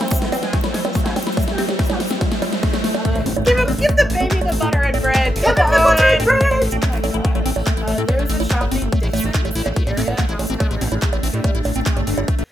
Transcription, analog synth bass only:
3.16 3.22 A1 medium
3.26 3.33 A1 loud
3.37 3.43 A1 medium
3.58 3.64 A1 medium
3.68 3.75 A1 loud
3.79 3.85 A1 medium
3.99 4.06 A1 medium
4.10 4.17 A1 loud
4.20 4.27 A1 loud
4.41 4.48 A1 medium
4.52 4.59 A1 medium
4.62 4.69 A2 medium
4.83 4.90 A1 medium
4.94 5.01 A1 loud
5.04 5.11 A1 medium
5.25 5.32 G1 medium
5.36 5.43 G1 loud
5.46 5.53 G1 medium
5.67 5.74 A1 medium
5.78 5.85 A1 loud
5.88 5.95 A1 loud
6.09 6.16 A1 medium
6.20 6.26 A1 loud
6.30 6.37 A1 medium
6.51 6.58 A1 medium
6.62 6.68 A1 loud
6.72 6.79 A1 medium
6.93 7.00 A1 medium
7.04 7.10 A1 loud
7.14 7.21 A1 medium
7.35 7.42 A1 medium
7.46 7.52 A1 loud
7.56 7.63 A1 loud
7.77 7.84 A1 medium
7.88 7.94 A1 loud
7.98 8.05 A2 medium
8.19 8.26 A1 medium
8.30 8.36 A1 loud
8.40 8.47 A1 medium
8.61 8.68 G1 medium
8.71 8.78 G1 loud
8.82 8.89 G1 medium
9.03 9.10 A1 medium
9.13 9.20 A1 loud
9.24 9.31 A1 loud
9.45 9.52 A1 medium
9.55 9.62 A1 loud
9.66 9.73 A1 medium
9.87 9.94 A1 medium
9.97 10.04 A1 loud
10.08 10.15 A1 medium
10.29 10.36 A1 medium
10.39 10.46 A1 loud
10.50 10.57 A1 medium
10.71 10.78 A1 medium
10.81 10.88 A1 loud
10.92 10.98 A1 loud
11.13 11.19 A1 medium
11.23 11.30 A1 medium
11.34 11.40 A2 medium
11.55 11.61 A1 medium
11.65 11.72 A1 loud
11.76 11.82 A1 medium
11.97 12.03 G1 medium
12.07 12.14 G1 loud
12.18 12.24 G1 medium
12.39 12.44 A1 medium

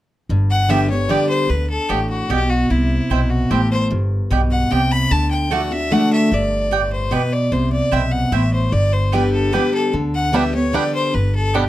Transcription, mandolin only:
0.69 0.79 B3 medium
0.69 0.79 G4 medium
0.69 0.79 D5 loud
0.69 0.79 G5 loud
1.09 1.19 B3 medium
1.09 1.19 G4 medium
1.09 1.19 D5 medium
1.09 1.19 G5 loud
1.89 1.99 B3 loud
1.89 1.99 G4 loud
1.89 1.99 D5 loud
1.89 1.99 G5 medium
2.30 2.39 B3 medium
2.30 2.39 G4 medium
2.30 2.40 D5 medium
2.30 2.40 G5 loud
3.10 3.19 C4 medium
3.10 3.20 E4 loud
3.10 3.20 C5 loud
3.10 3.20 G5 loud
3.51 3.60 C4 medium
3.51 3.60 E4 medium
3.51 3.60 C5 medium
3.51 3.60 G5 medium
4.31 4.40 B3 medium
4.31 4.40 G4 medium
4.31 4.40 D5 medium
4.31 4.41 G5 loud
4.71 4.80 B3 medium
4.71 4.81 G4 medium
4.71 4.81 D5 medium
4.71 4.81 G5 medium
5.51 5.60 A3 loud
5.51 5.60 F#4 medium
5.51 5.60 D5 loud
5.51 5.61 A5 loud
5.91 6.01 A3 medium
5.91 6.01 F#4 medium
5.91 6.01 D5 medium
5.91 6.01 A5 medium
6.71 6.81 B3 medium
6.71 6.81 G4 medium
6.71 6.81 D5 loud
6.71 6.81 G5 loud
7.11 7.21 B3 medium
7.11 7.21 G4 medium
7.11 7.21 D5 medium
7.11 7.21 G5 loud
7.91 8.01 C4 medium
7.91 8.01 E4 loud
7.91 8.01 C5 medium
7.91 8.02 G5 loud
8.32 8.41 C4 medium
8.32 8.42 E4 loud
8.32 8.42 C5 loud
8.32 8.42 G5 loud
9.12 9.22 B3 medium
9.12 9.22 G4 medium
9.12 9.22 D5 loud
9.12 9.22 G5 medium
9.52 9.62 B3 medium
9.52 9.62 G4 medium
9.52 9.62 D5 medium
9.52 9.62 G5 loud
10.33 10.42 B3 medium
10.33 10.43 G4 medium
10.33 10.43 D5 loud
10.33 10.43 G5 loud
10.73 10.83 B3 medium
10.73 10.83 G4 medium
10.73 10.83 D5 medium
10.73 10.83 G5 medium
11.54 11.63 B3 medium
11.54 11.63 G4 medium
11.54 11.63 D5 medium
11.54 11.64 G5 loud

